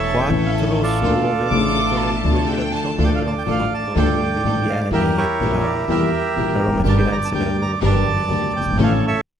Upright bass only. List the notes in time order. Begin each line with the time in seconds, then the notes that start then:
Already playing: E1
0.30 A1
1.02 D2
1.51 A1
2.24 D2
2.98 D2
3.47 A1
3.96 D2
4.44 A1
4.91 E2
5.40 A#1
5.88 E2
6.36 A#1
6.67 E1
6.74 F1
6.79 F#1
6.84 G1
7.33 D2
7.82 G1
8.30 D2
8.60 F#1
8.66 G1
8.72 G#1
8.77 A1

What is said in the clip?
quattro sono venuto nel 2018, però ho fatto andirivieni tra, tra Roma e Firenze per almeno due anni prima di trasferirmi.